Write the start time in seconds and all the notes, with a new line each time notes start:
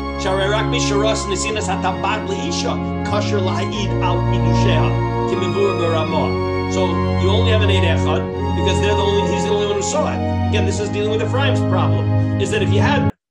Already playing: C#2 C#3 C#4 F4 G#4 C#5 C#6
0.50 C6
1.60 F1 F2 C#4 F4 G#4 C#5 A#5
2.32 C#4 F4 G#4 C#5 G#5
3.06 G#1 G#2
3.41 C6
3.78 A#1 A#2 C#4 F4 A#4 C#5 A#5
5.33 G#1 G#2 D#6
6.09 F#1 F#2 C#4 F#4 A#4 C#5 C#6
6.85 C6
7.61 C#4 F#4 A#4 C#5 A#5
8.34 F1 F2 C#4 G#4 C#5 A#5
9.14 C4
9.52 G#5
9.93 F#1 F#2 A#3 D#4 A#4 D#5 F#5
10.81 G#1 G#2 C4 D#4 G#4 D#5
10.91 G#2
11.01 G#2
11.09 G#2
11.18 G#2
11.27 G#2
11.35 G#2
11.43 G#2
11.62 G#2
11.71 G#2
11.79 G#2
11.88 G#2
11.96 G#2
12.06 G#2
12.14 G#2
12.23 G#2
12.33 G#2
12.43 G#2
12.50 G#2
12.59 G#2 G#3 C#4 C#5
12.68 G#2
12.78 G#2
12.86 G#2
12.95 G#2
13.05 G#2